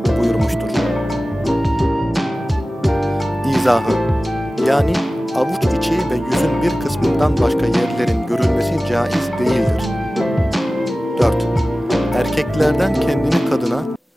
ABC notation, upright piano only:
X:1
M:4/4
L:1/8
Q:"Swing 16ths" 1/4=86
K:Aphr
V:1 name="Upright piano"
[B,,A,DEc]2 [B,,_A,D=Bc]2 [=A,,G,^C_B] [A,,G,CB]2 z | [G,DFB]3 [A,EGc]2 [A,EGA]2 z | [B,,A,DEc]2 [B,,_A,Dc]2 [=A,,G,^CB] [A,,G,=C^CB]2 z | [G,DFB]3 [A,EGc]2 [A,EGc]2 z |
[B,,B,DEc]2 [B,,_A,Dc]2 [C,B,DE=A] [C,B,DEA]2 z |]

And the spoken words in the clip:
buyurmuştur. İzahı Yani avuç içi ve yüzün bir kısmından başka yerlerin görülmesi caiz değildir. 4. Erkeklerden kendini kadına,